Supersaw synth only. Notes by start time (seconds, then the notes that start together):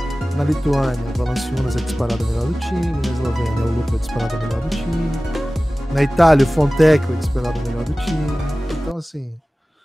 Already playing: B3 C#4 F4 G#4 F5
0.21 B3 C#4 F4 G#4 F5
0.52 A#3 C#4 E4 F#4 C#5
1.26 B3 D#4 F#4 A#4 G#5
1.57 B3 D#4 F#4 A#4 F#5
1.68 B3 D#4 F#4 A#4 F#5
2.20 B3 C#4 E4 G#4 C#5
2.94 B3 C#4 E4 G#4 E5
3.25 B3 C#4 E4 G#4 E5
3.57 B3 C#4 E4 G#4 E5
4.62 A#3 C#4 D#4 F#4 F#5
4.93 A#3 C#4 D#4 F#4 F#5
5.24 A#3 C#4 D#4 F#4 F#5
5.56 B3 C#4 G#4 C#5
6.29 B3 C#4 F4 G#4 F5
6.61 B3 C#4 F4 G#4 F5
6.92 B3 C#4 F4 G#4 F5
7.97 A#3 C#4 E4 F#4 E5
8.28 A#3 C#4 E4 F#4 D#5
8.39 A#3 C#4 E4 F#4 D#5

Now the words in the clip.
na Lituânia, Valanciunas é disparado o melhor do time, na Eslovênia, o Luca é disparado o melhor do time. Na Itália, o Fontecchio é esperado o melhor do time. Então, assim,